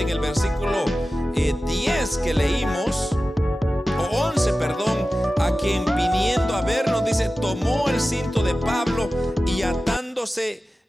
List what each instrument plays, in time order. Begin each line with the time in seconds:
Already playing: analog synth bass A1
0.12 analog synth bass F#1, analog polysynth B3 E4 A4 D5
0.37 analog synth bass E1, analog polysynth B3 E4 G#4 B4, kick
0.62 analog polysynth B3 E4 G#4 D5
0.87 analog synth bass E1, analog polysynth B3 E4 G#4 B4, snare
1.12 analog synth bass E1, analog polysynth B3 E4 G#4 B4
1.37 analog synth bass E1, analog polysynth B3 E4 G#4 B4, kick
1.62 analog synth bass E1, analog polysynth B3 E4 G#4 B4
1.87 analog synth bass E1, analog polysynth B3 E4 G#4 B4, snare
2.12 analog synth bass E1, analog polysynth B3 E4 G#4 B4
2.37 analog synth bass F#1, analog polysynth C#4 F#4 A4 C#5, kick
2.62 analog polysynth C#4 F#4 A4 C#5
2.87 analog synth bass F#1, analog polysynth C#4 F#4 A4 C#5, snare
3.12 analog synth bass F#1, analog polysynth C#4 F#4 A4 C#5, kick
3.37 analog synth bass F#1, analog polysynth C#4 F#4 A4 C#5, kick
3.62 analog synth bass F#1, analog polysynth C#4 F#4 A4 C#5, kick
3.87 analog synth bass F#1, analog polysynth C#4 F#4 A4 C#5, snare
4.12 analog synth bass A1, analog polysynth C#4 F#4 A4 C#5
4.37 analog synth bass B1, analog polysynth D4 F#4 B4 C#5, synth pluck F#4, soft synth lead D5, kick, closed hi-hat
4.49 closed hi-hat
4.61 synth pluck C#4, analog polysynth D4 F#4 B4 C#5, closed hi-hat
4.74 closed hi-hat
4.87 analog synth bass B1, analog polysynth D4 F#4 B4 E5, synth pluck D4, soft synth lead C#5, snare, closed hi-hat
4.99 closed hi-hat
5.12 analog synth bass B1, analog polysynth D4 F#4 B4 C#5, synth pluck F#4, closed hi-hat
5.24 soft synth lead D5, closed hi-hat
5.37 analog synth bass B1, analog polysynth D4 F#4 B4 C#5, synth pluck D4, kick, closed hi-hat
5.49 synth pluck E4, closed hi-hat
5.62 analog synth bass B1, synth pluck D4, analog polysynth D4 F#4 B4 C#5, closed hi-hat
5.74 synth pluck F#4, closed hi-hat
5.87 analog synth bass B1, analog polysynth D4 F#4 B4 C#5, synth pluck D4, soft synth lead F#5, snare, closed hi-hat
5.99 closed hi-hat
6.12 analog synth bass G#1, analog polysynth D4 F#4 B4 C#5, synth pluck F#4, closed hi-hat
6.24 synth pluck F#4, closed hi-hat
6.36 analog synth bass A1, analog polysynth B3 E4 A4 B4, synth pluck E4, soft synth lead E5, kick, closed hi-hat
6.49 closed hi-hat
6.62 analog polysynth B3 E4 A4 B4, synth pluck C#4, closed hi-hat
6.74 closed hi-hat
6.86 analog synth bass A1, analog polysynth B3 E4 A4 B4, synth pluck D4, soft synth lead E5, snare, closed hi-hat
6.99 closed hi-hat
7.11 analog synth bass A1, analog polysynth B3 E4 A4 B4, synth pluck E4, kick, closed hi-hat
7.24 closed hi-hat
7.37 analog synth bass A1, analog polysynth B3 E4 A4 B4, synth pluck D4, closed hi-hat
7.49 synth pluck E4, closed hi-hat
7.62 analog synth bass A1, analog polysynth B3 E4 A4 D5, synth pluck D4, kick, closed hi-hat
7.74 synth pluck E4, closed hi-hat
7.86 analog synth bass A1, analog polysynth B3 E4 A4 B4, synth pluck D4, snare, closed hi-hat
7.99 closed hi-hat
8.12 analog synth bass F#1, analog polysynth B3 E4 A4 B4, synth pluck E4, closed hi-hat
8.24 synth pluck E4, closed hi-hat
8.37 analog synth bass E1, analog polysynth B3 E4 G#4 B4, synth pluck G#4, kick, closed hi-hat
8.49 closed hi-hat
8.62 analog polysynth B3 E4 G#4 B4, synth pluck D4, closed hi-hat
8.74 closed hi-hat
8.87 analog synth bass E1, analog polysynth B3 E4 G#4 B4, synth pluck E4, snare, closed hi-hat
8.99 closed hi-hat
9.12 analog synth bass E1, analog polysynth B3 E4 G#4 B4, synth pluck G#4, closed hi-hat
9.24 closed hi-hat
9.37 analog synth bass E1, analog polysynth B3 E4 G#4 B4, synth pluck E4, kick, closed hi-hat
9.49 synth pluck F#4, closed hi-hat
9.62 analog synth bass E1, analog polysynth B3 E4 G#4 B4, synth pluck E4, closed hi-hat
9.74 synth pluck G#4, closed hi-hat
9.87 analog synth bass E1, analog polysynth B3 E4 G#4 B4, synth pluck E4, snare, closed hi-hat